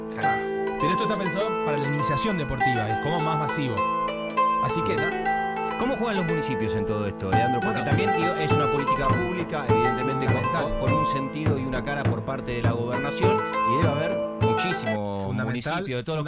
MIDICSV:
0, 0, Header, 1, 4, 480
1, 0, Start_track
1, 0, Key_signature, 0, "minor"
1, 0, Tempo, 591716
1, 174, Time_signature, 2, 2, 24, 8
1, 12138, End_track
2, 0, Start_track
2, 0, Title_t, "Mandolin"
2, 0, Program_c, 0, 25
2, 186, Note_on_c, 0, 67, 76
2, 543, Note_on_c, 0, 71, 71
2, 552, Note_off_c, 0, 67, 0
2, 645, Note_off_c, 0, 71, 0
2, 648, Note_on_c, 0, 72, 68
2, 987, Note_off_c, 0, 72, 0
2, 1018, Note_on_c, 0, 71, 61
2, 1133, Note_off_c, 0, 71, 0
2, 1136, Note_on_c, 0, 69, 74
2, 1472, Note_off_c, 0, 69, 0
2, 1491, Note_on_c, 0, 71, 68
2, 1606, Note_off_c, 0, 71, 0
2, 1615, Note_on_c, 0, 72, 72
2, 1848, Note_off_c, 0, 72, 0
2, 1851, Note_on_c, 0, 71, 65
2, 2102, Note_off_c, 0, 71, 0
2, 2111, Note_on_c, 0, 67, 78
2, 2228, Note_off_c, 0, 67, 0
2, 2232, Note_on_c, 0, 66, 71
2, 2273, Note_off_c, 0, 66, 0
2, 2347, Note_on_c, 0, 67, 67
2, 2567, Note_off_c, 0, 67, 0
2, 2589, Note_on_c, 0, 69, 74
2, 2808, Note_off_c, 0, 69, 0
2, 2830, Note_on_c, 0, 71, 71
2, 3049, Note_off_c, 0, 71, 0
2, 3060, Note_on_c, 0, 72, 83
2, 3306, Note_off_c, 0, 72, 0
2, 3309, Note_on_c, 0, 74, 79
2, 3476, Note_off_c, 0, 74, 0
2, 3488, Note_on_c, 0, 74, 60
2, 3542, Note_off_c, 0, 74, 0
2, 3546, Note_on_c, 0, 72, 77
2, 3767, Note_off_c, 0, 72, 0
2, 3806, Note_on_c, 0, 69, 71
2, 4017, Note_off_c, 0, 69, 0
2, 4036, Note_on_c, 0, 67, 81
2, 4145, Note_off_c, 0, 67, 0
2, 4148, Note_on_c, 0, 66, 64
2, 4258, Note_off_c, 0, 66, 0
2, 4262, Note_on_c, 0, 67, 70
2, 4485, Note_off_c, 0, 67, 0
2, 4513, Note_on_c, 0, 69, 68
2, 4625, Note_off_c, 0, 69, 0
2, 4628, Note_on_c, 0, 71, 78
2, 4960, Note_off_c, 0, 71, 0
2, 4995, Note_on_c, 0, 69, 73
2, 5027, Note_off_c, 0, 69, 0
2, 5030, Note_on_c, 0, 71, 62
2, 5091, Note_off_c, 0, 71, 0
2, 5098, Note_on_c, 0, 69, 74
2, 5671, Note_off_c, 0, 69, 0
2, 5940, Note_on_c, 0, 67, 77
2, 6177, Note_off_c, 0, 67, 0
2, 6180, Note_on_c, 0, 66, 71
2, 6404, Note_off_c, 0, 66, 0
2, 6426, Note_on_c, 0, 67, 62
2, 6475, Note_on_c, 0, 69, 64
2, 6489, Note_off_c, 0, 67, 0
2, 6546, Note_off_c, 0, 69, 0
2, 6546, Note_on_c, 0, 67, 67
2, 6602, Note_on_c, 0, 69, 61
2, 6614, Note_off_c, 0, 67, 0
2, 6670, Note_on_c, 0, 67, 65
2, 6675, Note_off_c, 0, 69, 0
2, 6880, Note_off_c, 0, 67, 0
2, 6891, Note_on_c, 0, 69, 90
2, 7119, Note_off_c, 0, 69, 0
2, 7129, Note_on_c, 0, 71, 71
2, 7194, Note_off_c, 0, 71, 0
2, 7197, Note_on_c, 0, 72, 68
2, 7264, Note_off_c, 0, 72, 0
2, 7267, Note_on_c, 0, 71, 69
2, 7333, Note_off_c, 0, 71, 0
2, 7336, Note_on_c, 0, 72, 70
2, 7401, Note_off_c, 0, 72, 0
2, 7404, Note_on_c, 0, 71, 88
2, 7607, Note_off_c, 0, 71, 0
2, 7866, Note_on_c, 0, 69, 83
2, 7985, Note_on_c, 0, 67, 71
2, 7987, Note_off_c, 0, 69, 0
2, 8106, Note_off_c, 0, 67, 0
2, 8115, Note_on_c, 0, 69, 65
2, 8344, Note_off_c, 0, 69, 0
2, 8347, Note_on_c, 0, 71, 78
2, 8462, Note_off_c, 0, 71, 0
2, 8465, Note_on_c, 0, 72, 79
2, 8574, Note_off_c, 0, 72, 0
2, 8588, Note_on_c, 0, 74, 77
2, 8807, Note_off_c, 0, 74, 0
2, 8828, Note_on_c, 0, 72, 78
2, 9510, Note_off_c, 0, 72, 0
2, 10502, Note_on_c, 0, 71, 71
2, 10722, Note_off_c, 0, 71, 0
2, 10729, Note_on_c, 0, 69, 88
2, 10843, Note_off_c, 0, 69, 0
2, 10856, Note_on_c, 0, 71, 80
2, 10966, Note_off_c, 0, 71, 0
2, 10978, Note_on_c, 0, 72, 87
2, 11222, Note_off_c, 0, 72, 0
2, 11225, Note_on_c, 0, 74, 85
2, 11554, Note_off_c, 0, 74, 0
2, 11700, Note_on_c, 0, 69, 87
2, 11808, Note_off_c, 0, 69, 0
2, 11822, Note_on_c, 0, 66, 77
2, 11928, Note_off_c, 0, 66, 0
2, 11931, Note_on_c, 0, 67, 75
2, 11972, Note_off_c, 0, 67, 0
2, 12055, Note_on_c, 0, 64, 69
2, 12095, Note_off_c, 0, 64, 0
2, 12138, End_track
3, 0, Start_track
3, 0, Title_t, "Hurdy-gurdy"
3, 0, Program_c, 1, 110
3, 0, Note_on_c, 1, 45, 59
3, 0, Note_on_c, 1, 52, 56
3, 2115, Note_off_c, 1, 45, 0
3, 2115, Note_off_c, 1, 52, 0
3, 2115, Note_on_c, 1, 45, 63
3, 2115, Note_on_c, 1, 52, 64
3, 5933, Note_off_c, 1, 52, 0
3, 5933, Note_on_c, 1, 52, 62
3, 5937, Note_off_c, 1, 45, 0
3, 5937, Note_on_c, 1, 45, 59
3, 9784, Note_off_c, 1, 45, 0
3, 9784, Note_on_c, 1, 45, 64
3, 9785, Note_off_c, 1, 52, 0
3, 9785, Note_on_c, 1, 52, 67
3, 12138, Note_off_c, 1, 45, 0
3, 12138, Note_off_c, 1, 52, 0
3, 12138, End_track
4, 0, Start_track
4, 0, Title_t, "Frame drum"
4, 5944, Note_on_c, 9, 64, 80
4, 6025, Note_off_c, 9, 64, 0
4, 6419, Note_on_c, 9, 64, 82
4, 6500, Note_off_c, 9, 64, 0
4, 6661, Note_on_c, 9, 64, 65
4, 6743, Note_off_c, 9, 64, 0
4, 6900, Note_on_c, 9, 64, 80
4, 6981, Note_off_c, 9, 64, 0
4, 7377, Note_on_c, 9, 64, 88
4, 7458, Note_off_c, 9, 64, 0
4, 7621, Note_on_c, 9, 64, 69
4, 7702, Note_off_c, 9, 64, 0
4, 7860, Note_on_c, 9, 64, 79
4, 7941, Note_off_c, 9, 64, 0
4, 8340, Note_on_c, 9, 64, 84
4, 8421, Note_off_c, 9, 64, 0
4, 8576, Note_on_c, 9, 64, 66
4, 8657, Note_off_c, 9, 64, 0
4, 8817, Note_on_c, 9, 64, 74
4, 8898, Note_off_c, 9, 64, 0
4, 9297, Note_on_c, 9, 64, 92
4, 9378, Note_off_c, 9, 64, 0
4, 9537, Note_on_c, 9, 64, 70
4, 9618, Note_off_c, 9, 64, 0
4, 9773, Note_on_c, 9, 64, 94
4, 9855, Note_off_c, 9, 64, 0
4, 10253, Note_on_c, 9, 64, 93
4, 10334, Note_off_c, 9, 64, 0
4, 10491, Note_on_c, 9, 64, 70
4, 10572, Note_off_c, 9, 64, 0
4, 10733, Note_on_c, 9, 64, 83
4, 10814, Note_off_c, 9, 64, 0
4, 11212, Note_on_c, 9, 64, 81
4, 11293, Note_off_c, 9, 64, 0
4, 11453, Note_on_c, 9, 64, 57
4, 11534, Note_off_c, 9, 64, 0
4, 11689, Note_on_c, 9, 64, 71
4, 11770, Note_off_c, 9, 64, 0
4, 12138, End_track
0, 0, End_of_file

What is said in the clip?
Claro. Pero esto está pensado para la iniciación deportiva, es como más masivo. Así que, no, ¿Cómo juegan los municipios en todo esto, Leandro? Porque Bueno, también digo, es una política pública, evidentemente con- con un sentido y una cara por parte de la gobernación, y debe haber muchísimos Fundamental, municipios de todos los